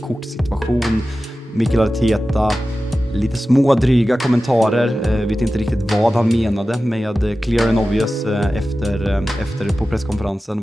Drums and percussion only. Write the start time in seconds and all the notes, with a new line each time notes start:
0.39 kick
0.62 cross-stick
0.82 clap, closed hi-hat
1.24 closed hi-hat
1.66 kick, closed hi-hat
2.08 closed hi-hat
2.29 kick
2.50 clap, closed hi-hat
2.92 kick, closed hi-hat
3.35 closed hi-hat
3.77 kick
4.20 clap, closed hi-hat
4.62 closed hi-hat
5.04 kick, closed hi-hat
5.47 closed hi-hat
5.68 kick
5.89 clap, closed hi-hat
6.31 closed hi-hat
6.74 closed hi-hat
7.16 kick
7.58 clap, closed hi-hat
8.00 closed hi-hat
8.43 kick, closed hi-hat
8.85 closed hi-hat
9.06 kick
9.27 clap, closed hi-hat
9.69 kick, closed hi-hat
10.12 closed hi-hat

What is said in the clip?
kort-situation, Mikael Arteta, lite små dryga kommentarer. Eh, vet inte riktigt vad han menade med eh, clear and obvious eh, efter, eh, efter på presskonferensen.